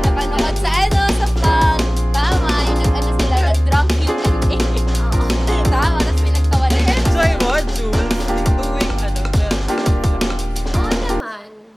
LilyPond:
<<
  \new Staff \with { instrumentName = "Grand piano" } { \time 4/4 \key ees \major \tempo 4 = 171 <bes d' f' g'>2.~ <bes d' f' g'>8 r8 | <c' d' f' aes'>2~ <c' d' f' aes'>8 <c' d' f' bes'>4 <c' d' f' aes'>8 | <c' d' f' aes'>2.~ <c' d' f' aes'>8 <c' d' f' aes'>8 | <c' d' f' aes'>2~ <c' d' f' aes'>8 <c' d' f' bes'>4 <c' d' f' aes'>8 |
<c' d' f' aes'>2.~ <c' d' f' aes'>8 r8 | <bes d' f' g'>2~ <bes d' f' g'>8 <bes d' f' bes'>4 <bes d' f' g'>8 | <bes d' f' g'>2.~ <bes d' f' g'>8 <bes d' f' g'>8 | <bes d' f' g'>2~ <bes d' f' g'>8 <bes d' f' bes'>4 <bes d' f' g'>8 | }
  \new Staff \with { instrumentName = "Sub bass" } { \clef bass \time 4/4 \key ees \major ees,,4 ees,,16 g,,4~ g,,16 bes,,8 bes,,4 | bes,,1~ | bes,,4 bes,,16 d,2~ d,16 r8 | bes,,1~ |
bes,,4 bes,,16 d,2~ d,16 bes,,8 | ees,,1~ | ees,,4 ees,,16 g,,2~ g,,16 r8 | ees,,1 | }
  \new DrumStaff \with { instrumentName = "Drums" } \drummode { \time 4/4 <hh bd>8 hh8 <hh sn>8 hh16 hh16 hh8 <hh bd sn>8 <hh sn>16 sn16 hh16 sn16 | <hh bd>8 <hh bd>8 <hh sn>8 hh8 hh16 sn16 <hh bd sn>8 <hh sn>16 <hh sn>16 hh16 hh16 | <hh bd>8 hh8 <hh sn>8 hh16 hh16 hh8 <hh bd sn>8 <hh sn>16 sn16 hh16 sn16 | <hh bd>8 <hh bd>8 <hh sn>8 hh16 sn16 hh8 <hh bd>16 hh16 <hh sn>16 sn16 hh8 |
<hh bd>8 <hh bd>8 <hh sn>8 hh16 hh16 hh16 hh16 <hh bd sn>8 <hh sn>16 <hh sn>16 <hh sn>16 <hh sn>16 | <hh bd>8 <hh bd>8 <hh sn>16 ss16 hh16 sn16 hh8 <hh bd sn>8 <hh sn>16 <hh sn>16 hh16 hh16 | <hh bd>8 hh8 <hh sn>16 ss16 hh16 hh16 hh16 ss16 <hh bd sn>8 <hh sn>16 sn16 hh16 <ss sn>16 | <hh bd>8 <hh bd>8 <hh sn>16 ss16 hh8 hh16 sn16 <hh bd>16 hh16 <hh sn>16 sn16 hh8 | }
>>